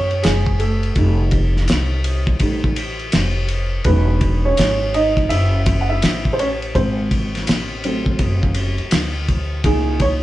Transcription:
0.00 0.21 F#2 medium
0.00 0.21 C#4 medium
0.00 0.25 C#5 medium
0.11 ride soft
0.23 0.93 F#1 medium
0.23 0.58 G#3 medium
0.23 0.61 G#4 medium
0.23 snare loud
0.23 hi-hat pedal medium
0.23 ride medium
0.46 kick medium
0.59 0.96 A3 medium
0.59 2.01 A4 medium
0.59 ride soft
0.83 ride soft
0.95 1.65 F1 medium
0.95 2.40 G3 medium
0.95 2.40 A3 soft
0.95 2.40 D#4 medium
0.95 kick medium
0.95 ride soft
1.31 kick medium
1.31 ride soft
1.57 snare soft
1.68 2.38 C2 medium
1.68 snare loud
1.68 hi-hat pedal medium
1.68 ride medium
2.04 ride medium
2.27 kick medium
2.40 3.10 A1 medium
2.40 2.74 G3 soft
2.40 2.74 A3 soft
2.40 2.74 D#4 medium
2.40 kick medium
2.40 ride medium
2.64 kick medium
2.76 ride medium
2.99 ride soft
3.12 3.83 F1 medium
3.12 snare loud
3.12 hi-hat pedal medium
3.12 ride medium
3.48 ride medium
3.84 4.54 E1 medium
3.84 4.90 F#3 medium
3.84 4.90 G#3 soft
3.84 4.42 B3 medium
3.84 4.46 C#4 soft
3.84 4.91 D#4 medium
3.84 4.41 B4 medium
3.84 kick medium
3.84 ride medium
4.21 kick medium
4.21 ride medium
4.45 4.92 C#4 medium
4.45 4.96 C#5 medium
4.57 5.27 G#1 medium
4.57 snare loud
4.57 hi-hat pedal medium
4.57 ride medium
4.94 5.29 D#4 medium
4.94 5.32 D#5 medium
4.94 ride medium
5.17 kick medium
5.17 ride soft
5.29 5.99 F#1 medium
5.29 5.78 E4 medium
5.29 5.82 E5 loud
5.29 ride medium
5.66 kick loud
5.66 ride medium
5.81 5.90 F#5 medium
5.89 6.32 E4 medium
5.89 6.35 E5 loud
6.02 6.72 A1 medium
6.02 snare loud
6.02 hi-hat pedal medium
6.02 ride medium
6.25 kick medium
6.33 6.39 C5 medium
6.39 6.49 C#4 medium
6.39 6.47 C#5 medium
6.39 ride medium
6.62 ride soft
6.75 7.44 G#1 loud
6.75 7.84 C4 medium
6.75 8.88 C5 medium
6.75 kick medium
6.75 ride medium
7.11 kick medium
7.11 ride medium
7.35 snare soft
7.35 ride soft
7.47 8.16 A1 medium
7.47 snare loud
7.47 hi-hat pedal medium
7.47 ride medium
7.84 9.61 F#3 medium
7.84 9.61 A3 medium
7.84 9.61 C4 medium
7.84 ride medium
8.06 kick medium
8.19 8.76 F#1 medium
8.19 kick medium
8.19 ride medium
8.43 kick medium
8.54 ride medium
8.78 muted upright bass stroke soft
8.78 ride soft
8.91 9.61 D2 medium
8.91 snare loud
8.91 hi-hat pedal medium
8.91 ride medium
9.28 kick medium
9.28 ride medium
9.64 10.22 C#2 loud
9.64 10.22 A#2 soft
9.64 10.22 E3 medium
9.64 10.22 D#4 medium
9.64 9.98 G#4 medium
9.64 kick medium
9.64 ride medium
10.00 10.06 C#5 loud
10.00 kick medium
10.00 ride medium

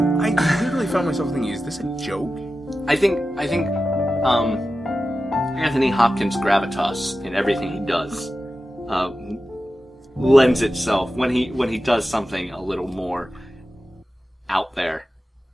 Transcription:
0.00 1.78 D3 medium
0.00 1.33 F3 medium
0.00 0.88 D4 medium
0.90 1.78 C4 soft
0.90 1.78 D4 soft
0.90 1.79 F4 soft
1.82 3.49 D3 soft
2.25 3.48 A3 soft
2.67 3.50 C4 soft
3.08 3.51 F4 soft
3.08 3.53 C5 medium
3.48 3.58 D5 soft
3.52 5.30 G2 soft
3.59 3.68 E5 soft
3.67 3.76 D5 soft
3.76 3.84 E5 soft
3.86 3.93 D5 soft
3.93 5.30 D3 soft
3.93 4.01 E5 medium
3.99 4.09 D5 medium
4.08 4.17 E5 medium
4.16 4.26 D5 soft
4.23 4.33 E5 medium
4.33 4.82 D5 medium
4.40 5.31 A#3 soft
4.86 5.33 C4 soft
4.86 5.30 F5 medium
5.31 7.41 F5 medium
5.31 6.37 A5 medium
5.36 7.43 C3 soft
5.83 7.42 G3 soft
6.34 7.43 F4 soft
6.34 7.49 G5 medium
6.91 7.45 A#4 soft
7.44 10.19 D3 soft
7.44 10.18 C5 soft
7.44 9.42 F5 medium
8.11 10.20 A3 soft
8.78 10.20 F4 soft
9.49 10.21 A4 soft
10.16 13.27 D2 soft
10.16 13.30 A2 soft
10.23 13.34 F3 soft
10.23 13.37 C4 soft
10.23 13.34 D5 soft
10.30 13.41 D4 soft
10.30 13.43 A4 soft

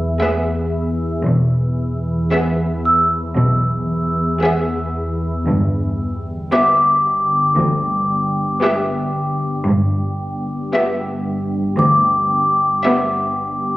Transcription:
0.00 1.26 E2 medium
0.21 1.02 B3 soft
0.21 1.01 G#4 soft
0.21 1.02 E5 soft
1.26 2.12 E1 soft
1.26 2.12 E2 soft
1.26 5.44 E2 medium
2.32 3.12 B3 soft
2.32 3.12 G#4 soft
2.32 3.12 E5 soft
2.85 5.97 E6 soft
3.37 4.23 B1 soft
3.37 4.22 B2 soft
4.43 5.23 B3 soft
4.43 5.23 G#4 soft
4.43 5.23 E5 soft
5.47 9.67 G1 medium
5.47 6.33 G1 soft
5.47 6.33 G2 soft
6.52 7.33 B3 soft
6.52 7.33 G4 soft
6.52 7.33 E5 soft
6.52 9.64 D6 soft
7.58 8.43 D2 medium
7.58 8.44 D2 soft
8.63 9.43 B3 soft
8.63 9.43 G4 soft
8.63 9.44 E5 soft
9.68 13.76 G1 medium
9.68 10.54 G1 medium
9.68 10.54 G2 medium
10.74 11.54 B3 soft
10.74 11.54 G4 soft
10.74 11.55 E5 soft
11.79 12.65 D2 medium
11.79 13.76 D6 soft
12.84 13.65 B3 soft
12.84 13.65 G4 soft
12.84 13.65 E5 soft

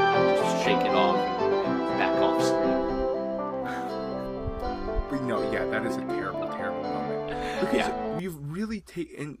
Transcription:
0.00 0.13 E2 medium
0.00 0.12 C4 medium
0.00 0.12 E4 medium
0.00 0.15 E4 medium
0.00 0.12 G4 medium
0.00 0.16 G4 loud
0.00 0.15 G5 loud
0.00 0.15 G6 loud
0.14 0.24 F1 loud
0.14 0.23 F2 loud
0.14 0.37 F2 medium
0.14 0.39 G3 loud
0.14 0.85 C4 medium
0.14 0.27 C4 medium
0.14 0.86 D4 medium
0.14 0.86 F4 medium
0.14 0.40 G4 loud
0.14 0.40 G5 loud
0.28 0.40 D4 medium
0.40 0.48 F1 medium
0.40 0.48 F2 medium
0.40 0.62 F2 medium
0.40 0.64 A3 medium
0.40 0.52 C4 medium
0.40 0.65 A4 medium
0.40 0.65 A5 loud
0.52 0.65 D4 medium
0.64 0.72 F1 medium
0.64 0.72 F2 medium
0.64 0.87 F2 medium
0.64 0.88 B3 medium
0.64 0.76 C4 medium
0.64 0.89 B4 loud
0.64 0.89 B5 loud
0.77 0.89 D4 medium
0.88 0.97 G1 medium
0.88 0.97 G2 medium
0.88 1.12 G2 medium
0.88 1.12 C4 loud
0.88 1.60 D4 medium
0.88 1.61 F4 medium
0.88 1.01 G4 medium
0.88 1.14 C5 loud
0.88 1.14 C6 loud
1.02 1.14 F4 medium
1.13 1.22 G1 medium
1.13 1.22 G2 medium
1.13 1.37 G2 medium
1.13 1.40 B3 medium
1.13 1.26 G4 medium
1.13 1.39 B4 loud
1.13 1.39 B5 loud
1.27 1.39 F4 medium
1.38 1.47 G1 medium
1.38 1.47 G2 medium
1.38 1.61 G2 medium
1.38 1.51 A3 medium
1.38 1.51 G4 medium
1.38 1.44 A4 medium
1.38 1.44 A5 loud
1.51 1.63 G3 medium
1.51 1.64 F4 medium
1.51 1.56 G4 medium
1.51 1.64 G5 medium
1.64 1.72 C2 medium
1.64 1.72 C3 medium
1.64 1.86 C3 medium
1.64 2.87 E3 loud
1.64 2.87 E4 medium
1.64 1.76 G4 medium
1.64 2.87 E5 loud
1.76 1.89 E4 medium
1.89 1.97 C2 medium
1.89 2.11 C3 medium
1.89 1.97 C3 medium
1.89 2.02 G4 medium
2.01 2.14 E4 medium
2.13 2.22 C2 medium
2.13 2.36 C3 medium
2.13 2.22 C3 medium
2.13 2.25 G4 medium
2.26 2.39 E4 medium
2.38 2.46 C2 medium
2.38 2.61 C3 medium
2.38 2.47 C3 medium
2.38 2.93 C4 medium
2.38 2.94 E4 medium
2.38 2.51 G4 medium
2.51 2.64 E4 medium
2.64 2.72 C2 medium
2.64 2.86 C3 medium
2.64 2.72 C3 medium
2.64 2.76 G4 medium
2.76 2.89 E4 medium
2.89 2.97 C2 medium
2.89 3.11 C3 medium
2.89 2.97 C3 medium
2.89 3.15 C4 medium
2.89 3.02 G4 medium
3.02 3.13 E4 medium
3.14 4.58 C2 soft
3.14 4.59 C2 soft
3.14 3.38 E4 medium
3.14 4.59 E4 soft
3.14 6.06 G4 soft
3.14 4.58 C5 soft
3.38 3.51 D4 medium
3.52 3.64 C4 medium
3.63 3.90 B3 medium
3.88 4.14 A3 medium
3.88 4.42 C4 soft
3.88 4.43 E4 soft
4.13 4.39 G3 soft
4.38 4.62 A3 medium
4.62 5.34 G1 soft
4.62 5.32 G2 soft
4.62 5.34 G2 soft
4.62 4.73 B3 medium
4.62 5.32 D4 soft
4.62 5.35 F4 soft
4.62 5.33 F4 soft
4.62 5.36 D5 soft
4.88 4.99 A3 medium
5.12 5.37 G3 medium
5.35 6.08 C2 soft
5.35 6.08 C3 soft
5.35 6.06 C3 soft
5.35 5.61 A3 medium
5.35 6.06 C4 soft
5.35 6.10 E4 soft
5.35 6.06 E4 soft
5.35 6.10 E5 soft
5.60 5.84 G3 medium
5.85 5.96 C4 medium
6.09 7.57 D2 medium
6.09 7.57 D3 medium
6.09 7.53 D3 soft
6.09 6.20 F4 medium
6.09 8.19 A4 soft
6.09 7.54 D5 soft
6.09 7.54 F5 medium
6.34 6.46 E4 medium
6.48 6.58 D4 medium
6.59 6.82 C4 medium
6.83 7.36 A3 soft
6.83 7.10 B3 medium
6.83 7.37 D4 soft
7.08 7.34 A3 medium
7.33 7.56 B3 medium
7.56 8.19 A1 medium
7.56 8.19 A2 medium
7.56 8.19 A2 soft
7.56 8.19 A3 soft
7.56 7.82 C#4 medium
7.56 8.19 E4 soft
7.56 8.19 E5 soft
7.56 8.19 G5 soft
7.80 8.06 B3 medium
8.05 8.19 A3 medium

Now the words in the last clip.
Just shake it off and, and back off screen. But no, yeah, that is a terrible, terrible moment because Yeah. we've really taken.